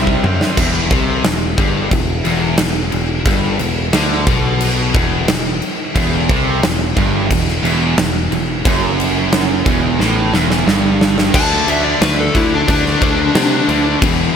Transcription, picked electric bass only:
0.00 0.17 C2 medium
0.23 0.50 F#2 medium
0.57 0.89 E1 medium
0.91 1.22 C2 medium
1.24 1.56 E1 medium
1.58 1.89 G1 medium
1.91 2.23 E1 medium
2.25 2.57 E1 medium
2.59 2.90 E1 medium
2.93 3.24 E1 medium
3.26 3.57 G1 medium
3.60 3.91 E1 medium
3.93 4.25 D2 loud
4.27 4.91 B1 loud
4.95 5.26 E1 medium
5.28 5.60 E1 medium
5.95 6.27 E1 loud
6.29 6.61 C2 medium
6.63 6.94 E1 medium
6.97 7.28 G1 medium
7.31 7.62 E1 medium
7.63 7.95 E1 medium
7.97 8.29 E1 medium
8.31 8.62 E1 medium
8.65 9.62 F#1 medium
9.66 9.97 E1 medium
9.99 10.31 A1 loud
10.32 10.64 E1 loud
10.66 11.29 G1 medium
11.34 11.61 D2 loud
11.67 11.94 D2 medium
12.01 12.28 D2 medium
12.35 12.61 D2 medium
12.68 12.95 D2 loud
13.01 13.28 D2 medium
13.35 13.61 C3 medium
13.68 13.95 D2 medium
14.02 14.28 E1 medium

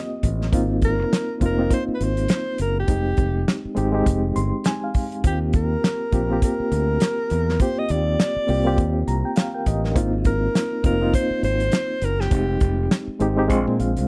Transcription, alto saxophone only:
0.85 1.38 A#4 medium
1.45 1.71 A#4 medium
1.74 1.84 C5 medium
1.95 2.05 B4 medium
2.04 2.61 C5 loud
2.61 2.76 A#4 medium
2.80 3.62 G4 medium
5.27 5.39 G4 medium
5.56 6.39 A#4 medium
6.44 7.62 A#4 medium
7.61 7.80 C5 medium
7.79 7.93 D#5 medium
7.91 9.08 D5 medium
10.27 10.81 A#4 medium
10.86 11.12 A#4 medium
11.15 11.42 C5 loud
11.44 12.06 C5 loud
12.04 12.22 A#4 medium
12.21 13.09 G4 medium

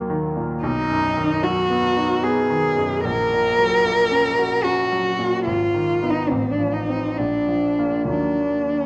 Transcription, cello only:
0.64 1.45 D#4 medium
1.43 2.25 F#4 medium
2.23 3.03 G#4 medium
3.05 4.65 A#4 medium
4.64 5.45 F#4 medium
5.45 6.12 F4 medium
6.10 6.32 D#4 medium
6.30 6.52 C4 medium
6.51 6.74 D4 soft
6.73 7.19 D#4 soft
7.18 8.09 D4 medium
8.09 8.85 D4 soft

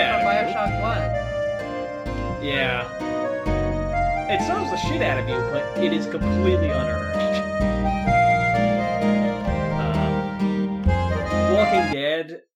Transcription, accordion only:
0.00 0.47 F5 medium
0.40 0.45 A5 soft
0.46 0.68 G5 medium
0.68 0.92 F5 medium
0.90 1.11 D#5 medium
1.13 1.61 D5 medium
1.59 2.02 C5 medium
2.07 2.55 C5 medium
2.54 2.78 B4 medium
2.79 2.99 D#5 medium
3.01 3.25 D#5 medium
3.24 3.47 C#5 medium
3.46 3.69 D#5 medium
3.70 3.93 D#5 medium
3.93 4.17 F5 medium
4.16 4.39 G5 medium
4.39 4.86 A5 medium
4.84 5.31 C5 medium
5.30 5.54 A#4 medium
5.53 5.75 D5 medium
5.77 5.99 D5 medium
6.06 6.13 A#4 medium
6.21 6.53 C5 medium
6.51 6.66 D5 medium
6.68 7.82 D#5 medium
7.84 8.06 G5 medium
8.07 8.56 F5 loud
8.54 8.79 D5 loud
8.78 8.98 D#5 medium
8.99 9.25 D#5 medium
9.24 9.48 D5 medium
9.47 9.72 C5 loud
9.70 9.90 A#4 medium
9.92 10.36 A#4 medium
10.87 11.11 C5 loud
11.11 11.17 D#5 medium
11.16 11.22 D5 medium
11.25 11.57 D#5 loud
11.57 11.78 F5 loud
11.77 11.94 G#5 loud

